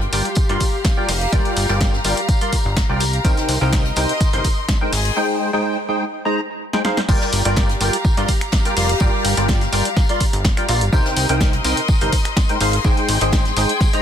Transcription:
Already playing: G4 F5 G5 C6
0.01 closed hi-hat
0.13 G1 G3 F4 A#4 D5 G5, open hi-hat, tambourine
0.25 closed hi-hat
0.35 kick, closed hi-hat, tambourine
0.49 G2 G3 F4 A#4 D5 A#5 C6, closed hi-hat
0.60 kick, open hi-hat, tambourine
0.85 kick, snare, closed hi-hat, tambourine
0.97 G3 F4 A#4 D5 G5
1.08 F1, open hi-hat
1.21 closed hi-hat
1.32 G1 G3 F4 A#4 D5 G5, kick, closed hi-hat, tambourine
1.45 closed hi-hat
1.57 G1, open hi-hat, tambourine
1.69 G1 G3 F4 A#4 D5 G5, snare
1.81 kick, snare, closed hi-hat, tambourine
1.94 snare
2.04 G1 G3 F4 A#4 D5 G5, open hi-hat, tambourine
2.17 closed hi-hat
2.29 kick, closed hi-hat, tambourine
2.41 G3 F4 A#4 D5 C6, closed hi-hat
2.52 kick, open hi-hat, tambourine
2.65 G1
2.77 kick, snare, closed hi-hat, tambourine
2.89 C2 G3 F4 A#4 D5 G5
3.00 open hi-hat, tambourine
3.13 closed hi-hat
3.25 C2 C3 D#4 A#4 C5 G5, kick, closed hi-hat, tambourine
3.37 snare, closed hi-hat
3.49 C2, open hi-hat, tambourine
3.61 C2 C3 D#4 A#4 C5 D#5 G5
3.72 kick, snare, closed hi-hat, tambourine
3.85 closed hi-hat
3.96 C2 C3 D#4 A#4 C5 G5, open hi-hat, tambourine
4.00 C6
4.09 closed hi-hat
4.20 kick, closed hi-hat, tambourine
4.33 G1 C3 D#4 A#4 C5 C6, closed hi-hat
4.44 kick, open hi-hat, tambourine
4.69 kick, snare, closed hi-hat, tambourine
4.81 G#3 D#4 A#4 C5 G5
4.93 G#1 G#4, open hi-hat
5.05 closed hi-hat
5.11 G5
5.17 G#3 D#4 G#4 C5 G5
5.53 G#3 D#4 G#4 C5 G5
5.89 G#3 D#4 G#4 C5 G5
6.25 G#3 D#4 G#4 C5 A#5
6.73 G#3 D#4 G#4 C5 G5, snare
6.85 D#4 G#4 C5 F5, snare
6.97 snare
7.09 G1 G3 F4 G4 A#4 D5 G5, kick, crash, tambourine
7.21 A#5, snare
7.33 G1, open hi-hat, tambourine
7.41 F5
7.45 G1 G3 F4 A#4 D5 G5, closed hi-hat
7.56 kick, snare, tambourine
7.69 closed hi-hat
7.81 G1 G3 F4 A#4 D5 G5, open hi-hat, tambourine
7.93 closed hi-hat
8.05 kick, tambourine
8.17 G2 G3 F4 A#4 D5 C6, closed hi-hat
8.28 kick, open hi-hat, tambourine
8.41 finger snap, closed hi-hat
8.52 kick, snare, tambourine
8.65 G3 F4 A#4 D5 G5, closed hi-hat
8.77 F1 G3 F4 A#4 D5 F5, open hi-hat
8.89 closed hi-hat
9.00 G1 G3 F4 A#4 D5 G5, kick, tambourine
9.24 G1, open hi-hat, tambourine
9.37 G1 G3 F4 A#4 D5 G5, snare, closed hi-hat
9.48 kick, snare, tambourine
9.61 snare, closed hi-hat
9.72 G1 G3 F4 A#4 D5 G5, open hi-hat, tambourine
9.85 closed hi-hat
9.97 kick, snare, tambourine
10.09 G3 F4 A#4 D5 C6, closed hi-hat
10.20 kick, open hi-hat, tambourine
10.33 G1, closed hi-hat
10.45 kick, snare, tambourine
10.57 G3 F4 A#4 D5 G5, finger snap, closed hi-hat
10.69 A#1 F4 A#4 D5 F5, open hi-hat, tambourine
10.81 G1, closed hi-hat
10.93 C2 C3 D#4 A#4 C5 G5, kick, tambourine
11.06 D#5, snare
11.16 C2, open hi-hat, tambourine
11.29 C2 C3 D#4 A#4 C5 G5, closed hi-hat
11.41 kick, snare, tambourine
11.49 C6
11.53 closed hi-hat
11.65 C2 C3 D#4 A#4 C5 G5, open hi-hat, tambourine
11.77 closed hi-hat
11.88 kick, tambourine
12.01 G1 C3 D#4 A#4 C5 C6, closed hi-hat
12.13 kick, open hi-hat, tambourine
12.25 finger snap, closed hi-hat
12.37 kick, snare, tambourine
12.49 G#3 D#4 A#4 C5 G5, closed hi-hat
12.61 G#1 G#3 D#4 G#4 C5 F5, open hi-hat
12.73 closed hi-hat
12.84 G#1 G#3 D#4 G#4 C5 G5, kick, tambourine
12.92 G5
12.97 closed hi-hat
13.09 G#1, open hi-hat, tambourine
13.20 G#1 G#3 D#4 G#4 C5 G5, snare, closed hi-hat
13.32 kick, snare, tambourine
13.45 snare, closed hi-hat
13.56 G#1 G#3 D#4 G#4 C5 G5, open hi-hat, tambourine
13.69 closed hi-hat
13.81 kick, snare, tambourine
13.93 G#3 D#4 G#4 C5 A#5, closed hi-hat

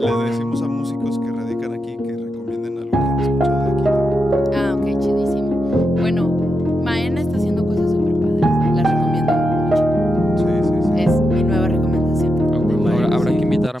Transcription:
Already playing: F4
0.02 A#2 A#4 F5
0.07 A#5 C#6
0.53 C#4
1.02 A#3
1.50 F4
1.99 A#3
2.48 F4
2.93 C#2 C#3 G#5
3.18 G#4
3.41 F4 F5
3.66 G4
3.85 F4 D#5
4.11 G#4
4.32 F4 C#5
4.56 C#4
4.80 G#3
5.04 G#4
5.28 F4
5.51 C#4
5.72 F1 F2 C5
5.98 F4
6.20 D#4
6.42 F4
6.65 D#4
6.88 F4
7.11 D#4
7.34 G#3
7.57 F3
7.77 F4
7.99 D#4
8.21 G#3
8.42 D#1 D#2 G#5
8.65 F4
8.85 D#4 G5
9.07 F4
9.28 D#4 F5
9.52 F4
9.71 D#4 D#5
9.94 G#3
10.16 F3
10.40 F4
10.63 D#4
10.84 G#3
11.06 D#1 D#2 C5
11.30 F4
11.51 D#4
11.72 F4
11.94 D#4
12.19 F4
12.40 D#4
12.62 G#3
12.84 F3
13.06 F4
13.28 D#4
13.50 G#3

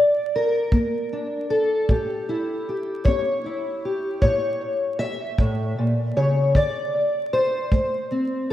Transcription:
Already playing: A#2 D5
0.35 A#4
0.72 A#3, kick
1.13 D4
1.50 A4
1.89 A2 G4, kick
2.29 E4
2.69 G4
3.05 C#4 C#5, kick
3.46 E4
3.85 G4
4.22 A2 C#5, kick
4.99 E5
5.38 A2, kick
5.78 A#2
6.16 C#3 C#5
6.55 D3 D5, kick
7.33 C5
7.72 A3, kick
8.11 C4

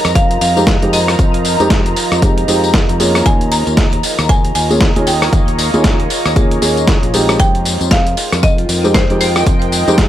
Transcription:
Already playing: F3 G3 G#3 C4 D#4 F4 A#4 C5 D#5 G#5 A#5
0.05 F2, cross-stick, closed hi-hat, tambourine
0.15 F5, kick, closed hi-hat, tambourine
0.31 closed hi-hat
0.41 F2 F5, open hi-hat, tambourine
0.56 G#3 C4 D#4 G4, tambourine
0.67 kick, snare, closed hi-hat
0.82 F2 G#3 C4 D#4 G4, closed hi-hat
0.93 D#5, open hi-hat, tambourine
1.08 cross-stick, tambourine
1.19 F2, kick, closed hi-hat, tambourine
1.34 closed hi-hat
1.45 open hi-hat, tambourine
1.60 F2 G#3 C4 D#4 G4, closed hi-hat, tambourine
1.70 kick, snare, closed hi-hat, tambourine
1.86 closed hi-hat
1.96 open hi-hat, tambourine
2.12 F2, cross-stick, closed hi-hat, tambourine
2.22 G#3 C4 D#4 G4, kick, closed hi-hat, tambourine
2.38 closed hi-hat
2.48 F2 G#3 C4 D#4 G4, open hi-hat, tambourine
2.64 tambourine
2.74 kick, snare, closed hi-hat, tambourine
2.89 F2, closed hi-hat
3.00 A#3 C#4 F4 G#4, open hi-hat, tambourine
3.15 cross-stick, tambourine
3.26 D#2 A#3 F4 G#4 C#5 D#5 G#5, kick, closed hi-hat, tambourine
3.41 closed hi-hat
3.52 A#5, open hi-hat, tambourine
3.67 D#2, closed hi-hat, tambourine
3.77 kick, snare, closed hi-hat, tambourine
3.93 closed hi-hat
4.03 open hi-hat, tambourine
4.19 D#2, cross-stick, closed hi-hat, tambourine
4.29 G#5, kick, closed hi-hat, tambourine
4.45 closed hi-hat
4.55 D#2 G#5, open hi-hat, tambourine
4.70 A#3 C#4 F4 G#4, tambourine
4.81 kick, snare, closed hi-hat, tambourine
4.96 D#2 A#3 C#4 F4 G#4, closed hi-hat
5.07 G5, open hi-hat, tambourine
5.22 cross-stick, tambourine
5.33 D#2, kick, closed hi-hat, tambourine
5.48 closed hi-hat
5.59 open hi-hat, tambourine
5.74 D#2 A#3 C#4 F4 G#4, closed hi-hat, tambourine
5.84 kick, snare, closed hi-hat, tambourine
6.00 closed hi-hat
6.10 open hi-hat, tambourine
6.26 D#2, cross-stick, closed hi-hat, tambourine
6.36 A#3 C#4 F4 G#4, kick, closed hi-hat, tambourine
6.51 closed hi-hat
6.62 D#2 A#3 C#4 F4 G#4, open hi-hat, tambourine
6.77 closed hi-hat, tambourine
6.88 kick, snare, closed hi-hat, tambourine
7.03 A#1, closed hi-hat
7.14 G#3 C4 D#4 G4, open hi-hat, tambourine
7.29 cross-stick, tambourine
7.40 F2 G#3 D#4 F4 C5 D#5 G5, kick, closed hi-hat, tambourine
7.55 closed hi-hat
7.65 open hi-hat, tambourine
7.72 A#4
7.81 F2, closed hi-hat, tambourine
7.91 F5, kick, snare, closed hi-hat
8.07 closed hi-hat
8.17 open hi-hat, tambourine
8.22 D#5
8.27 G5
8.32 F2, cross-stick, closed hi-hat, tambourine
8.43 D#5, kick, closed hi-hat, tambourine
8.58 closed hi-hat
8.69 F2, open hi-hat, tambourine
8.84 G#3 C4 D#4 G4, tambourine
8.94 C5, kick, snare, closed hi-hat, tambourine
9.10 F2 G#3 C4 D#4 G4, closed hi-hat
9.21 C5, open hi-hat, tambourine
9.36 cross-stick, tambourine
9.46 F2, kick, closed hi-hat, tambourine
9.62 closed hi-hat
9.72 open hi-hat, tambourine
9.88 F2 G#3 C4 D#4 G4, closed hi-hat, tambourine
9.98 kick, snare, closed hi-hat, tambourine

